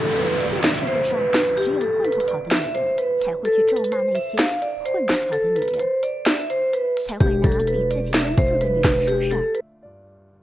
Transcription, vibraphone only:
Already playing: A4
0.17 B4
0.40 D5
0.64 E5
0.88 C5
1.10 B4
1.57 G4
1.81 A4
2.04 B4
2.28 D5
2.51 E5
2.75 C5
2.98 B4
3.45 A4
3.69 B4
3.92 C5
4.15 E5
4.39 F5
4.62 D5
4.86 C5
5.32 A4
5.56 B4
5.80 C5
6.03 D5
6.26 E5
6.50 C5
6.73 B4
7.20 G4
7.44 A4
7.67 B4
7.90 D5
8.14 E5
8.38 C5
8.61 B4
9.07 G4
9.31 A4
9.55 B4

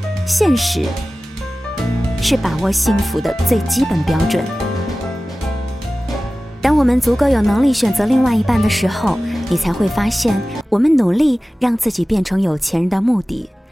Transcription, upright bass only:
Already playing: G2
0.16 F2
0.57 E2
0.97 D2
1.37 C2
1.77 A#1
2.18 A1
2.58 C2
2.98 D2
3.25 muted upright bass stroke
3.38 E2
3.79 F2
4.20 A2
4.60 G2
4.74 F2
4.88 E2
5.00 F2
5.41 C2
5.82 A#1
6.21 A1
6.63 C2
7.04 C#2
7.44 D2
7.84 A2
8.25 G2
8.65 F2
9.07 D#2
9.47 D2
9.87 A#1
10.28 A1

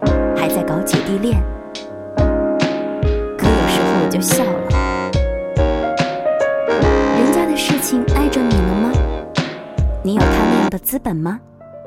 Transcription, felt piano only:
0.02 G#3 C#4 D#4
0.07 F4 C5
2.17 G#3 C#4 D#4 F4 D#5
3.42 F#3 C#4 D#4
3.46 F4 A#4
5.83 F5
6.25 D#5
6.40 C#5
6.68 A#4
6.78 G#3 C#4 D#4
6.83 F4 A#4
6.90 C5
10.17 F#3 C#4 D#4
10.22 F4 A#4

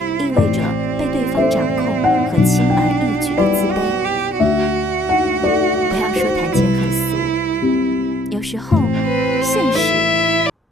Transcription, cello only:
Already playing: E4
0.37 C4
2.36 D4
3.37 E4
3.71 F#4
4.05 G4
4.39 F#4
6.53 E4
8.70 C4
9.75 E4

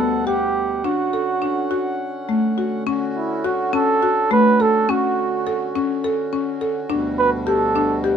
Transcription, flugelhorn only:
Already playing: A4
0.26 G4
0.85 F#4
3.17 E4
3.46 F#4
3.74 A4
4.32 B4
4.62 A4
4.90 F#4
7.18 B4
7.47 A4

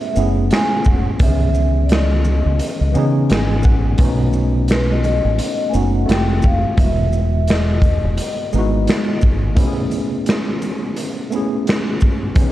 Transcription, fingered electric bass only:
0.17 F#1
0.87 E1
1.20 C#2
2.46 C#2
2.81 C#2
2.96 C#3
3.31 G#1
3.66 A1
3.99 B1
5.25 A1
5.75 F#1
6.09 F1
6.44 F1
6.78 E1
8.04 E1
8.54 G#1
9.24 G#1

